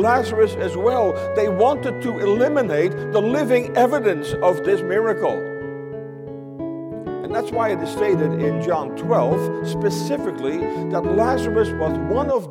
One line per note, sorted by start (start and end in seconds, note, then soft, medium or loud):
0.02 1.72 F#2 medium
0.02 0.43 A4 medium
0.30 0.76 A3 medium
0.42 0.88 B4 medium
0.59 1.05 A4 medium
0.87 1.35 C#4 medium
0.87 1.74 C#5 medium
1.17 1.64 A3 medium
1.46 1.76 A4 medium
1.75 2.64 B2 medium
1.75 2.64 B4 medium
2.06 2.34 A3 medium
2.36 2.63 A3 medium
2.36 2.63 D4 medium
2.65 3.59 D3 medium
2.65 3.58 G#4 medium
2.98 3.29 B3 soft
3.30 3.60 B3 soft
3.30 3.60 E4 medium
3.57 3.65 B4 soft
3.64 5.58 C#3 medium
3.64 6.59 A4 medium
3.96 4.50 A3 soft
4.31 4.84 C#4 soft
4.65 5.17 E4 soft
4.97 5.48 A3 soft
5.30 5.81 C#4 soft
5.61 7.50 C#3 medium
5.92 6.45 A3 medium
6.27 6.79 C#4 soft
6.59 7.06 E4 soft
6.92 7.42 A3 soft
7.07 7.24 D4 medium
7.07 7.30 F#4 medium
7.24 7.31 C#4 medium
7.30 7.52 E4 medium
7.30 7.52 G#4 medium
7.52 9.27 A2 medium
7.52 8.45 C#4 medium
7.52 7.95 E4 medium
7.52 7.96 A4 medium
7.82 8.31 A3 medium
7.97 8.40 G#4 medium
7.97 8.40 B4 loud
8.13 8.61 E3 medium
8.43 8.90 A3 medium
8.43 8.90 E4 medium
8.43 9.28 A4 medium
8.43 9.28 C#5 loud
8.73 9.20 A3 medium
8.89 9.34 C#4 medium
9.02 9.49 E3 medium
9.32 9.78 A3 medium
9.32 9.73 E4 medium
9.32 10.58 G#4 medium
9.32 10.58 B4 loud
9.61 10.07 E3 medium
9.73 10.20 D4 medium
9.90 10.36 A3 medium
10.18 10.63 C#4 medium
10.18 10.65 E4 medium
10.48 10.94 A3 medium
10.61 11.07 D4 medium
10.61 11.02 F#4 medium
10.61 11.03 A4 loud
10.75 11.03 E3 medium
11.04 12.33 E2 medium
11.04 11.86 E4 medium
11.04 11.90 E4 medium
11.04 12.33 G#4 medium
11.33 11.77 B3 medium
11.59 12.04 B2 medium
11.87 12.31 C#4 medium
11.87 12.31 E4 medium
12.15 12.33 B3 medium